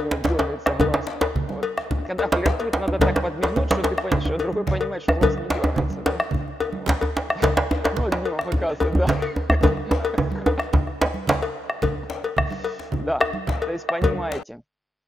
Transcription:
0.11 djembe slap
0.24 bombo low, djembe slap, djembe tone, low conga
0.38 cowbell, djembe slap, high conga
0.66 bombo rim, djembe slap, high conga
0.80 bombo rim, bombo low, cowbell, djembe tone, high conga, djembe bass, low conga
0.94 djembe slap
1.07 djembe slap
1.21 cowbell, djembe slap
1.35 bombo low, low conga
1.49 djembe tone, high conga
1.63 cowbell
1.77 bombo rim, djembe slap
1.91 bombo low, low conga, djembe bass
2.05 bombo rim
2.18 bombo rim, cowbell, djembe slap, djembe tone
2.32 djembe slap, high conga
2.46 bombo rim, bombo low, djembe slap, low conga
2.59 bombo rim, cowbell
2.73 bombo rim, djembe slap
2.88 djembe tone
3.00 bombo low, cowbell, djembe slap, high conga, djembe tone, low conga, djembe bass
3.15 bombo rim, djembe slap
3.43 cowbell, djembe slap
3.56 bombo low, djembe tone, low conga
3.71 djembe slap, high conga, djembe tone
3.84 cowbell, djembe slap
3.98 bombo rim, djembe slap
4.11 bombo low, djembe slap, low conga, djembe bass
4.25 djembe slap, djembe tone
4.39 cowbell, djembe tone
4.53 high conga
4.67 bombo low, djembe slap, low conga
4.80 cowbell, high conga
5.08 bombo rim, high conga, djembe tone
5.21 bombo low, cowbell, high conga, djembe tone, low conga, djembe bass
5.38 bombo rim, djembe slap
5.50 djembe slap
5.64 djembe slap, djembe tone
5.76 bombo low, djembe tone, low conga
5.90 djembe slap, high conga, djembe tone
6.06 cowbell, djembe slap
6.20 bombo rim, djembe slap
6.31 bombo low, low conga, djembe bass
6.48 djembe slap
6.60 cowbell, djembe tone
6.73 high conga
6.86 bombo low, djembe slap, low conga
7.01 cowbell, high conga, djembe tone
7.17 djembe slap
7.29 bombo rim, high conga
7.42 bombo low, cowbell, djembe slap, high conga, djembe tone, low conga, djembe bass
7.57 bombo rim, djembe slap
7.71 djembe slap, djembe tone
7.84 cowbell, djembe slap
7.97 bombo low, low conga
8.12 djembe slap, djembe tone
8.25 cowbell, djembe slap
8.39 bombo rim, djembe slap
8.52 bombo low, low conga, djembe bass
8.69 djembe slap
8.80 cowbell, djembe tone
8.83 djembe tone
8.93 high conga, djembe bass
9.07 bombo low, djembe slap, low conga
9.21 cowbell, high conga
9.36 djembe tone
9.49 bombo rim, high conga, djembe bass
9.63 bombo low, cowbell, high conga, djembe tone, low conga, djembe bass
9.77 bombo rim, high conga
9.91 djembe slap, djembe tone
10.05 cowbell
10.18 bombo low, djembe tone, low conga
10.32 djembe slap, high conga, djembe tone
10.46 cowbell, djembe tone
10.59 bombo rim, djembe slap
10.73 bombo low, djembe tone, low conga, djembe bass
10.87 bombo rim
11.01 djembe slap, djembe tone
11.14 djembe slap, high conga
11.27 bombo low, djembe slap, low conga
11.42 bombo rim, cowbell, djembe slap, high conga
11.70 bombo rim
11.82 bombo rim, bombo low, cowbell, high conga, djembe tone, low conga, djembe bass
12.10 djembe slap
12.23 cowbell, high conga
12.37 bombo rim, bombo low, low conga
12.50 high conga, djembe tone
12.64 cowbell, djembe slap
12.79 djembe slap
12.92 bombo low, high conga, low conga, djembe bass
13.20 bombo rim, cowbell, djembe tone
13.33 bombo rim, high conga
13.47 bombo low, djembe slap, low conga
13.62 bombo rim, cowbell, djembe slap
13.75 high conga
13.89 bombo rim
14.02 bombo rim, bombo low, cowbell, high conga, djembe tone, low conga, djembe bass
14.32 djembe slap

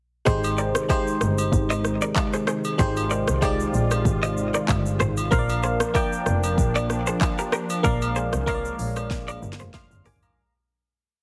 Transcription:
0.25 G#1 C3 D#3 G#3 D#4 G4 G#4 C5, kick, shaker
0.44 high agogo, shaker
0.58 A#4 D5, shaker
0.75 cross-stick, shaker
0.88 G#3 D#4 G4 G#4 C5, kick, high agogo, low woodblock, shaker
1.07 shaker
1.21 G1, cross-stick, shaker
1.38 high agogo, shaker
1.53 G#1, kick, shaker
1.70 C5 D#5, high agogo, shaker
1.85 cross-stick, shaker
2.02 A#4 D5, shaker
2.16 kick, clap, high agogo, low woodblock, shaker
2.33 G#4 C5, shaker
2.47 G#4 C5, cross-stick, shaker
2.65 high agogo, shaker
2.78 G#1 G#3 D#4 F4 G4 G#4 C5, kick, shaker
2.97 high agogo, shaker
3.11 A#4 D5, shaker
3.28 C2, cross-stick, shaker
3.41 G#3 D#4 G4 G#4 C5 D5, kick, high agogo, low woodblock, shaker
3.60 shaker
3.74 A#1, shaker
3.91 cross-stick, high agogo, shaker
4.05 G#1, kick, shaker
4.23 C5 D#5, high agogo, shaker
4.37 shaker
4.54 A#4 D5, cross-stick, shaker
4.69 G1, kick, clap, high agogo, low woodblock, shaker
4.86 shaker
5.00 G#1 G#4 C5, cross-stick, shaker
5.17 high agogo, shaker
5.31 A#1 F3 A#3 D4 F4 A#4 C5 F5, kick, shaker
5.39 D5
5.49 high agogo, shaker
5.63 G#4 C5, shaker
5.80 cross-stick, shaker
5.94 A#3 F4 A#4 D5 G5, kick, high agogo, low woodblock, shaker
6.13 shaker
6.26 F1, cross-stick, shaker
6.44 high agogo, shaker
6.58 A#1, kick, shaker
6.75 A#4 D5, high agogo, shaker
6.90 cross-stick, shaker
7.07 G#4 C5, shaker
7.21 kick, clap, high agogo, low woodblock, shaker
7.39 G4 A#4, shaker
7.52 G4 A#4, cross-stick, shaker
7.70 high agogo, shaker
7.83 A#1 G#3 A#3 F4 A#4 D5 F5, kick, shaker
8.02 high agogo, shaker
8.16 G#4 C5, shaker
8.33 C2, cross-stick, shaker
8.46 A#3 F4 A#4 C#5 F5, kick, high agogo, low woodblock, shaker
8.54 D5
8.65 shaker
8.79 A#1, open hi-hat, shaker
8.96 cross-stick, high agogo, shaker
9.11 kick, snare, shaker
9.28 A#4 D5, high agogo, shaker
9.42 G1, shaker
9.53 snare
9.60 F1 G#4 C5, shaker
9.74 C6 F6, kick, snare, high agogo, low woodblock, shaker
9.91 G1, floor tom, shaker
10.05 G#1 G4 A#4 G#5 D6, open hi-hat, shaker
10.16 floor tom
10.23 F5 A#5, high agogo, shaker

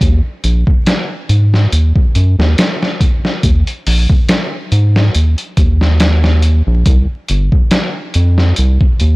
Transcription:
0.01 D#2, kick, closed hi-hat
0.44 A#1, closed hi-hat
0.67 kick
0.86 snare, closed hi-hat
1.29 G#2, closed hi-hat
1.54 snare
1.72 D#2, closed hi-hat
1.96 kick
2.15 F#2, closed hi-hat
2.39 D#2, snare
2.58 snare, closed hi-hat
2.83 snare
3.01 kick, closed hi-hat
3.25 snare
3.43 D#2, kick, closed hi-hat
3.67 closed hi-hat
3.87 A#1, open hi-hat
4.10 kick
4.29 snare, closed hi-hat
4.72 G#2, closed hi-hat
4.96 snare
5.15 D#2, closed hi-hat
5.38 closed hi-hat
5.57 D#2, kick, closed hi-hat
5.81 snare
6.00 snare, closed hi-hat
6.24 snare
6.42 closed hi-hat
6.67 A#1
6.86 C2, kick, closed hi-hat
7.28 G1, closed hi-hat
7.52 kick
7.71 snare, closed hi-hat
8.14 F2, closed hi-hat
8.38 snare
8.56 C2, closed hi-hat
8.81 kick
9.00 D#2, closed hi-hat

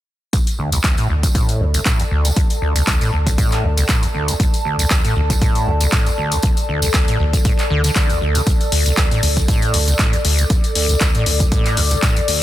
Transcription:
0.33 D2 A4, kick, closed hi-hat, tambourine
0.46 D5, closed hi-hat, tambourine
0.58 D2
0.72 C2, closed hi-hat, tambourine
0.84 D2, kick, clap, closed hi-hat, tambourine
0.97 A2, closed hi-hat, tambourine
1.09 D2
1.23 D#2, kick, closed hi-hat, tambourine
1.35 A2 A5, kick, closed hi-hat, tambourine
1.49 closed hi-hat, tambourine
1.60 D2 F2
1.74 C2, closed hi-hat, tambourine
1.85 A2, kick, clap, closed hi-hat, tambourine
1.99 D2, closed hi-hat, tambourine
2.11 D2
2.25 C2, closed hi-hat, tambourine
2.36 D2, kick, closed hi-hat, tambourine
2.50 closed hi-hat, tambourine
2.62 D2
2.76 C2, closed hi-hat, tambourine
2.87 D2, kick, clap, closed hi-hat, tambourine
3.01 A2, closed hi-hat, tambourine
3.13 D2
3.27 D#2, kick, closed hi-hat, tambourine
3.38 A2, kick, closed hi-hat, tambourine
3.52 clap, closed hi-hat, tambourine
3.63 D2 F2
3.77 C2, closed hi-hat, tambourine
3.88 A2, kick, clap, closed hi-hat, tambourine
4.03 D2, closed hi-hat, tambourine
4.14 D2
4.28 C2, closed hi-hat, tambourine
4.40 D2, kick, closed hi-hat, tambourine
4.54 closed hi-hat, tambourine
4.65 D2
4.79 C2, closed hi-hat, tambourine
4.90 D2, kick, clap, closed hi-hat
5.05 A2, closed hi-hat, tambourine
5.16 D2
5.30 D#2, kick, closed hi-hat, tambourine
5.42 A2, kick, closed hi-hat, tambourine
5.55 closed hi-hat, tambourine
5.67 D2 F2
5.80 C2, closed hi-hat, tambourine
5.92 A2, kick, clap, closed hi-hat, tambourine
6.06 D2, closed hi-hat, tambourine
6.18 D2
6.32 C2, closed hi-hat, tambourine
6.42 D2, kick, closed hi-hat, tambourine
6.57 closed hi-hat, tambourine
6.69 D2
6.82 C2, closed hi-hat, tambourine
6.94 D2, kick, clap, closed hi-hat, tambourine
7.08 A2, closed hi-hat, tambourine
7.20 D2
7.33 D#2, kick, closed hi-hat, tambourine
7.45 A2, kick, closed hi-hat, tambourine
7.59 clap, closed hi-hat, tambourine
7.70 D2 D3
7.84 D3, closed hi-hat, tambourine
7.95 D3, kick, clap, closed hi-hat, tambourine
8.10 D2, closed hi-hat, tambourine
8.21 D2
8.35 D3, closed hi-hat, tambourine
8.47 D2, kick, closed hi-hat, tambourine
8.61 closed hi-hat, tambourine
8.72 D2, open hi-hat
8.86 C2, closed hi-hat, tambourine
8.97 D2, kick, clap, closed hi-hat
9.11 A2, closed hi-hat, tambourine
9.23 D2, open hi-hat
9.37 D#2, kick, closed hi-hat, tambourine
9.48 A2 D6, kick, closed hi-hat, tambourine
9.62 closed hi-hat, tambourine
9.74 D2 F2, open hi-hat
9.88 C2, closed hi-hat, tambourine
9.99 A2, kick, clap, closed hi-hat
10.13 D2, closed hi-hat, tambourine
10.25 D2, open hi-hat
10.38 C2, closed hi-hat, tambourine
10.50 D2, kick, closed hi-hat, tambourine
10.64 closed hi-hat, tambourine
10.75 D2, open hi-hat
10.89 C2, closed hi-hat, tambourine
11.01 D2, kick, clap, closed hi-hat, tambourine
11.15 A2, closed hi-hat, tambourine
11.26 D2, open hi-hat
11.40 D#2, kick, closed hi-hat, tambourine
11.52 A2, kick, closed hi-hat, tambourine
11.65 clap, closed hi-hat, tambourine
11.77 D2 F2, open hi-hat
11.91 C2, closed hi-hat, tambourine
12.02 A2, kick, clap, closed hi-hat, tambourine
12.16 D2, closed hi-hat, tambourine
12.28 D2, open hi-hat

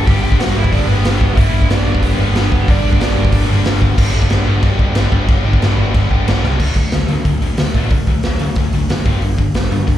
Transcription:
Already playing: D4
0.06 G1 G2 D3 G3 G4 G5, kick, open hi-hat
0.10 B3 D4
0.22 G1 G4 G5
0.32 kick
0.38 G1 F#4 F#5, snare, open hi-hat
0.55 G1 G2 D3 G3 B3 D4 E4 E5
0.64 kick
0.71 G1 G2 D3 G3 B3 D4 D5, kick, open hi-hat
0.88 G1 G2 D3 G3 B3 B4
1.04 G1 G2 D3 G3, snare, open hi-hat
1.21 G1, kick
1.35 G1 G2 D3 G3 B3 E4 E5, kick, open hi-hat
1.40 D4
1.53 G1
1.62 kick
1.69 G1 D4 D5, snare, open hi-hat
1.85 G1 G2 D3 G3 B3 D4
1.95 kick
2.01 G1 G2 D3 G3 B3 B4, kick, open hi-hat
2.05 D4
2.18 G1 D3 G3 B3 B4
2.23 G2
2.35 G1 G2 D3 G3, snare, open hi-hat
2.50 G1 B3 B4, kick
2.67 G1 G2 D3 G3 B3 D4 D5, kick, open hi-hat
2.84 G1
2.93 kick
3.00 G1 D4 D5, snare, open hi-hat
3.16 G1 G2 D3 G3 B3 D4
3.25 kick
3.32 G1 G2 D3 G3 B3 D4, kick, open hi-hat
3.49 G1 G2 D3 G3
3.64 G1 G2 D3 G3, snare, open hi-hat
3.82 G1, kick
3.97 G1 G2 D3 G3 B3 D4 G4, kick, crash
4.13 G1 G2 D3 G3 B3 D4 G4
4.22 kick
4.29 G1 G2 D3 G3 B3 D4 G4, snare, crash
4.46 G1 G2 D3 G3 B3 D4 G4
4.63 G2 D3 G3 B3 D4 G4, kick, crash
4.79 G2 D3 G3 B3 D4 G4, kick
4.95 G1 G2 D3 G3 B3 D4 G4, snare, crash
5.11 G1 G2 D3 G3 B3 D4 G4, kick
5.28 G1 G2 D3 G3 B3 D4 G4, kick, crash
5.45 G1 G2 D3 G3 B3 D4 G4
5.53 kick
5.62 G1 G2 D3 G3 B3 D4 G4, snare, crash
5.78 G1 G2 D3 G3 B3 D4 G4
5.94 G1 G2 D3 G3 B3 D4 G4, kick, crash
6.11 G1 G2 D3 G3 B3 D4 G4, kick
6.27 G1 G2 D3 G3 B3 D4 G4, snare, crash
6.43 C2 G2 D3 G3 B3 D4 G4, snare
6.59 D2 D3 F#3 A3 D4, kick, crash
6.76 D2 D3 F#3 A3, kick, open hi-hat
6.92 D2 D3 F#3 A3, snare, open hi-hat
7.08 D3 F#3 A3, open hi-hat
7.25 D2 D3 F#3 A3, kick, open hi-hat
7.42 D2 D3 F#3 A3, open hi-hat
7.57 D2 D3 F#3 A3, snare, open hi-hat
7.74 A2 D3 F#3 A3 D4, kick, open hi-hat
7.90 D2 D3 F#3 A3, kick, open hi-hat
8.07 D2 D3 F#3 A3, kick, open hi-hat
8.23 D2 D3 F#3 A3, snare, open hi-hat
8.39 D3 F#3 A3, open hi-hat
8.55 D2 D3 F#3 A3, kick, open hi-hat
8.73 D2 D3 F#3 A3, open hi-hat
8.89 F#1 D3 F#3 A3, snare, open hi-hat
9.05 G1 G2 D3 G3, kick, open hi-hat
9.22 G1 G2 D3, open hi-hat
9.38 G1 G2 D3, kick, open hi-hat
9.54 G1 G2 D3, snare, open hi-hat
9.71 G2 D3, open hi-hat
9.88 G1 G2 D3, kick, open hi-hat

